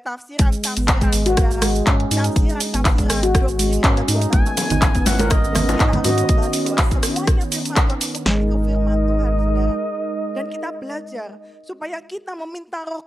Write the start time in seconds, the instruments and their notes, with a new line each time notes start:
0.39 sub bass G#1, handpan G#3, kick, closed hi-hat, shaker
0.52 shaker
0.64 open hi-hat, shaker
0.76 sub bass G#1, handpan B3, closed hi-hat, shaker
0.88 kick, clap, closed hi-hat, shaker
1.01 handpan G#3, kick, closed hi-hat, shaker
1.13 sub bass G#1, open hi-hat, shaker
1.26 handpan F#4, closed hi-hat, shaker
1.37 kick, cross-stick, closed hi-hat, shaker
1.50 sub bass G#1, shaker
1.62 handpan G#3, cross-stick, open hi-hat, shaker
1.75 shaker
1.87 sub bass G#2, handpan C#4, kick, clap, closed hi-hat, shaker
2.00 closed hi-hat
2.10 sub bass G#2, handpan D#4, open hi-hat, shaker
2.24 closed hi-hat, shaker
2.36 sub bass G#1, handpan G#3, kick, closed hi-hat, shaker
2.49 shaker
2.60 open hi-hat, shaker
2.74 sub bass G#1, handpan B3, closed hi-hat, shaker
2.85 kick, clap, closed hi-hat, shaker
2.98 handpan G#3, kick, closed hi-hat, shaker
3.09 sub bass G#1, cross-stick, open hi-hat, shaker
3.23 handpan F#4, closed hi-hat, shaker
3.35 kick, cross-stick, closed hi-hat, shaker
3.47 sub bass G#1, shaker
3.59 handpan G#3, open hi-hat, shaker
3.73 shaker
3.83 sub bass G#2, handpan C#4, kick, clap, closed hi-hat, shaker
3.97 closed hi-hat
4.08 sub bass G#2, handpan D#4, open hi-hat, shaker
4.22 closed hi-hat, shaker
4.32 sub bass G#1, analog synth pad D#3 B3 C#4, handpan B3, analog synth lead G#5, kick, closed hi-hat, low bongo, high conga, shaker
4.46 shaker
4.57 open hi-hat, low bongo, shaker
4.70 sub bass G#1, handpan D#4, closed hi-hat, low conga, shaker
4.82 kick, clap, closed hi-hat, low bongo, shaker
4.95 handpan B3, kick, closed hi-hat, shaker
5.05 sub bass G#1, analog synth lead F#5, open hi-hat, high bongo, low bongo, high conga, shaker
5.19 handpan A#4, closed hi-hat, high bongo, high conga, shaker
5.30 analog synth lead D#5, kick, cross-stick, closed hi-hat, low bongo, shaker
5.44 sub bass G#1, shaker
5.55 handpan B3, cross-stick, open hi-hat, low bongo, high conga, low conga, shaker
5.69 high bongo, shaker
5.79 sub bass G#2, handpan D#4, kick, clap, closed hi-hat, low bongo, shaker
5.93 closed hi-hat, high conga, low conga
6.04 sub bass G#2, handpan F#4, analog synth lead D#5, open hi-hat, low bongo, shaker
6.18 closed hi-hat, shaker
6.29 kick, closed hi-hat, shaker
6.42 shaker
6.53 open hi-hat, shaker
6.66 closed hi-hat, shaker
6.78 kick, clap, closed hi-hat, shaker
6.91 kick, closed hi-hat, shaker
7.03 cross-stick, open hi-hat, shaker
7.16 closed hi-hat, shaker
7.27 kick, cross-stick, closed hi-hat, shaker
7.41 shaker
7.52 open hi-hat, shaker
7.65 closed hi-hat, shaker
7.76 kick, cross-stick, clap, closed hi-hat, shaker
7.90 closed hi-hat
8.01 open hi-hat, shaker
8.15 closed hi-hat, shaker
8.25 sub bass G#1, analog synth pad G#3 D#4 A#4, handpan G#3, analog synth lead D#5, snare